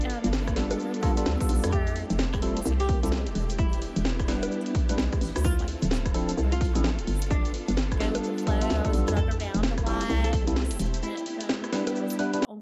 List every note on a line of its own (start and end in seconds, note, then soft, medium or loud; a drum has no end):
0.00 0.17 G1 medium
0.00 1.70 B3 medium
0.00 1.70 D4 medium
0.00 1.69 F4 medium
0.00 1.69 A4 medium
0.00 closed hi-hat soft
0.00 cabasa soft
0.10 open hi-hat loud
0.24 0.75 G1 loud
0.24 closed hi-hat medium
0.24 cabasa medium
0.33 snare loud
0.33 cabasa medium
0.47 kick medium
0.47 cross-stick medium
0.47 closed hi-hat soft
0.47 cabasa soft
0.56 1.01 G3 medium
0.56 1.01 B3 medium
0.56 1.01 D4 medium
0.56 1.01 F4 medium
0.56 1.01 A4 medium
0.56 snare medium
0.56 open hi-hat loud
0.71 closed hi-hat medium
0.71 high bongo medium
0.71 cabasa medium
0.79 cabasa soft
0.94 closed hi-hat soft
0.94 cabasa soft
1.03 1.14 G3 medium
1.03 1.14 B3 medium
1.03 1.14 D4 medium
1.03 1.14 F4 medium
1.03 1.14 A4 loud
1.03 kick loud
1.03 open hi-hat loud
1.17 1.37 G3 medium
1.17 1.37 B3 medium
1.17 1.37 D4 medium
1.17 1.37 F4 medium
1.17 1.37 A4 medium
1.17 closed hi-hat medium
1.17 cabasa medium
1.26 1.36 D2 medium
1.26 snare loud
1.26 cabasa medium
1.40 1.71 G3 medium
1.40 1.71 B3 medium
1.40 1.71 D4 medium
1.40 1.71 F4 medium
1.40 1.71 A4 loud
1.40 kick loud
1.40 closed hi-hat medium
1.40 cabasa soft
1.49 1.60 B1 medium
1.49 open hi-hat loud
1.64 2.03 F2 medium
1.64 cross-stick medium
1.64 closed hi-hat medium
1.64 cabasa medium
1.72 3.57 A3 medium
1.72 3.57 C4 medium
1.72 7.03 E4 medium
1.72 5.41 G4 medium
1.72 1.93 G4 loud
1.72 kick loud
1.72 cabasa medium
1.87 closed hi-hat soft
1.87 cabasa soft
1.96 open hi-hat loud
2.10 2.61 F1 loud
2.10 closed hi-hat medium
2.10 cabasa medium
2.19 snare loud
2.19 cabasa medium
2.33 kick medium
2.33 cross-stick medium
2.33 closed hi-hat soft
2.33 cabasa soft
2.42 2.59 G3 medium
2.42 2.59 C4 medium
2.42 2.59 E4 medium
2.42 2.59 F4 medium
2.42 2.59 A4 loud
2.42 open hi-hat loud
2.57 closed hi-hat medium
2.57 cabasa medium
2.65 2.97 C2 loud
2.65 cabasa medium
2.80 2.98 G4 loud
2.80 closed hi-hat medium
2.80 cabasa soft
2.89 kick loud
2.89 open hi-hat loud
3.03 3.28 C2 loud
3.03 3.16 G3 medium
3.03 3.16 C4 medium
3.03 3.15 E4 medium
3.03 3.15 F4 medium
3.03 3.16 A4 loud
3.03 closed hi-hat medium
3.03 cabasa medium
3.12 snare loud
3.12 cabasa medium
3.27 3.33 F1 medium
3.27 closed hi-hat soft
3.27 cabasa soft
3.35 3.90 E1 medium
3.35 open hi-hat loud
3.50 closed hi-hat medium
3.50 cabasa medium
3.58 5.43 B3 medium
3.58 5.43 D4 medium
3.58 3.79 E4 loud
3.58 kick loud
3.58 cabasa medium
3.73 closed hi-hat soft
3.73 cabasa soft
3.82 open hi-hat loud
3.96 4.47 E1 loud
3.96 closed hi-hat medium
3.96 cabasa medium
4.05 snare loud
4.05 cabasa medium
4.19 kick medium
4.19 cross-stick medium
4.19 closed hi-hat soft
4.19 cabasa soft
4.28 4.73 G3 medium
4.28 4.73 B3 medium
4.28 4.73 D4 medium
4.28 4.73 E4 medium
4.28 4.73 B4 medium
4.28 snare medium
4.28 open hi-hat loud
4.43 closed hi-hat medium
4.43 high bongo medium
4.43 cabasa medium
4.51 cabasa medium
4.66 closed hi-hat medium
4.66 cabasa soft
4.75 kick loud
4.75 open hi-hat loud
4.89 5.01 G3 medium
4.89 5.01 B3 medium
4.89 5.01 D4 medium
4.89 5.01 E4 medium
4.89 5.01 B4 loud
4.89 closed hi-hat medium
4.89 cabasa medium
4.98 5.08 B1 medium
4.98 snare loud
4.98 cabasa medium
5.13 kick loud
5.13 cross-stick medium
5.13 closed hi-hat medium
5.13 cabasa soft
5.21 5.32 A1 medium
5.21 open hi-hat loud
5.36 5.76 D2 medium
5.36 cross-stick medium
5.36 closed hi-hat medium
5.36 cabasa medium
5.44 7.06 C4 medium
5.44 5.65 F4 loud
5.44 9.13 F4 medium
5.44 9.13 A4 medium
5.44 kick loud
5.44 cabasa medium
5.59 closed hi-hat soft
5.59 cabasa soft
5.68 open hi-hat loud
5.82 6.33 D1 loud
5.82 closed hi-hat medium
5.82 cabasa medium
5.91 snare loud
5.91 cabasa medium
6.06 kick medium
6.06 cross-stick medium
6.06 closed hi-hat soft
6.06 cabasa soft
6.14 6.31 F3 medium
6.14 6.31 C4 medium
6.14 6.31 D4 medium
6.14 6.31 E4 medium
6.14 6.31 A4 loud
6.14 open hi-hat loud
6.29 closed hi-hat medium
6.29 cabasa medium
6.38 6.69 C2 loud
6.38 cabasa medium
6.52 6.70 F4 loud
6.52 closed hi-hat medium
6.52 cabasa soft
6.61 kick loud
6.61 open hi-hat loud
6.75 7.00 A1 loud
6.75 6.88 F3 loud
6.75 6.88 C4 medium
6.75 6.88 D4 medium
6.75 6.88 E4 medium
6.75 6.88 A4 loud
6.75 closed hi-hat medium
6.75 cabasa medium
6.84 snare loud
6.84 cabasa medium
6.99 7.05 D1 medium
6.99 closed hi-hat medium
6.99 cabasa soft
7.07 7.62 G1 medium
7.07 9.14 B3 medium
7.07 9.14 D4 medium
7.07 open hi-hat loud
7.22 closed hi-hat medium
7.22 cabasa medium
7.31 7.51 D4 medium
7.31 kick loud
7.31 cabasa medium
7.45 closed hi-hat soft
7.45 cabasa soft
7.54 open hi-hat loud
7.68 8.20 G1 loud
7.68 closed hi-hat medium
7.68 cabasa medium
7.77 snare loud
7.77 cabasa medium
7.92 kick medium
7.92 cross-stick medium
7.92 closed hi-hat soft
7.92 cabasa soft
8.00 8.45 G3 medium
8.00 8.45 B3 medium
8.00 8.45 D4 medium
8.00 8.45 F4 medium
8.00 8.45 A4 medium
8.00 snare medium
8.00 open hi-hat loud
8.15 closed hi-hat medium
8.15 high bongo medium
8.15 cabasa medium
8.24 cabasa medium
8.38 closed hi-hat medium
8.38 cabasa soft
8.47 8.58 G3 medium
8.47 8.58 B3 medium
8.47 8.58 D4 medium
8.47 8.58 F4 medium
8.47 8.58 A4 loud
8.47 kick loud
8.47 open hi-hat loud
8.61 8.81 G3 medium
8.61 8.81 B3 medium
8.61 8.81 D4 medium
8.61 8.81 F4 medium
8.61 8.81 A4 medium
8.61 closed hi-hat medium
8.61 cabasa medium
8.70 8.80 D2 medium
8.70 snare loud
8.70 cabasa medium
8.85 9.16 G3 medium
8.85 9.16 B3 medium
8.85 9.16 D4 medium
8.85 9.16 F4 medium
8.85 9.16 A4 loud
8.85 kick loud
8.85 closed hi-hat medium
8.85 cabasa soft
8.93 9.04 B1 medium
8.93 open hi-hat loud
9.08 9.48 F2 medium
9.08 cross-stick medium
9.08 closed hi-hat medium
9.08 cabasa medium
9.16 11.01 A3 medium
9.16 11.01 C4 medium
9.16 12.45 E4 medium
9.16 12.45 G4 medium
9.16 9.37 A4 loud
9.16 kick loud
9.16 cabasa medium
9.31 closed hi-hat soft
9.31 cabasa soft
9.40 open hi-hat loud
9.54 10.06 F1 loud
9.54 closed hi-hat medium
9.54 cabasa medium
9.63 snare loud
9.63 cabasa medium
9.78 kick medium
9.78 cross-stick medium
9.78 closed hi-hat soft
9.78 cabasa soft
9.86 10.03 G3 loud
9.86 10.03 C4 medium
9.86 10.03 E4 medium
9.86 10.03 F4 medium
9.86 10.03 A4 loud
9.86 open hi-hat loud
10.01 closed hi-hat medium
10.01 cabasa medium
10.10 10.41 C2 loud
10.10 cabasa medium
10.24 10.42 A4 loud
10.24 closed hi-hat medium
10.24 cabasa soft
10.33 kick medium
10.33 open hi-hat loud
10.47 10.72 C2 loud
10.47 10.60 G3 medium
10.47 10.60 C4 medium
10.47 10.60 E4 medium
10.47 10.60 F4 medium
10.47 10.60 A4 loud
10.47 closed hi-hat medium
10.47 cabasa medium
10.56 snare loud
10.56 cabasa medium
10.71 10.77 F1 medium
10.71 closed hi-hat medium
10.71 cabasa soft
10.79 11.03 E1 medium
10.79 open hi-hat loud
10.94 closed hi-hat medium
10.94 cabasa medium
11.03 12.45 B3 medium
11.03 12.45 D4 medium
11.03 11.23 E4 medium
11.03 cabasa medium
11.17 closed hi-hat soft
11.17 cabasa soft
11.26 open hi-hat loud
11.41 closed hi-hat medium
11.41 cabasa medium
11.49 snare loud
11.49 cabasa medium
11.64 cross-stick medium
11.64 closed hi-hat soft
11.64 cabasa soft
11.72 12.17 G3 medium
11.72 12.17 B3 medium
11.72 12.17 D4 medium
11.72 12.17 E4 medium
11.72 12.17 B4 medium
11.72 snare medium
11.72 open hi-hat loud
11.87 closed hi-hat medium
11.87 high bongo medium
11.87 cabasa medium
11.96 cabasa medium
12.10 closed hi-hat medium
12.10 cabasa soft
12.19 12.30 G3 medium
12.19 12.30 B3 medium
12.19 12.30 D4 medium
12.19 12.30 E4 medium
12.19 12.30 B4 loud
12.19 open hi-hat loud
12.33 12.45 G3 medium
12.33 12.45 B3 medium
12.33 12.45 D4 medium
12.33 12.45 E4 medium
12.33 12.45 B4 medium
12.33 closed hi-hat medium
12.33 cabasa medium